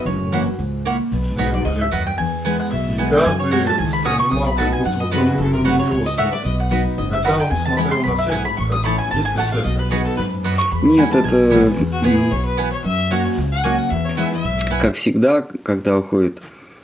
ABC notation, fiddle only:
X:1
M:4/4
L:1/16
Q:"Swing" 1/4=225
K:E
V:1 name="Fiddle"
z16 | z16 | z8 e2 z4 =g2 | g2 c2 f2 a2 g2 b2 d'2 c'2 |
d'2 b2 a2 g2 f2 d2 B2 F2 | A2 ^A2 B2 c2 c2 d2 e2 =d2 | d2 f2 z4 d2 e2 f2 =g2 | g2 a2 b2 =c'2 b2 e2 g2 b2 |
c'2 d'2 b2 g2 a2 g2 f2 =f2 | d2 B2 G2 A2 B2 z4 c'2 | b6 a2 g6- g z | z2 F2 G4 c2 B4 c2 |
e4 c2 z4 f2 g2 f2 | e2 c2 e2 e8 z2 |]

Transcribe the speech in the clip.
ну, на его лекции. И каждый воспринимал, как будто вот он именно на него смотрит. Хотя он смотрел на всех, вот как, есть ли связь какая-то? Нет, это как всегда, когда уходит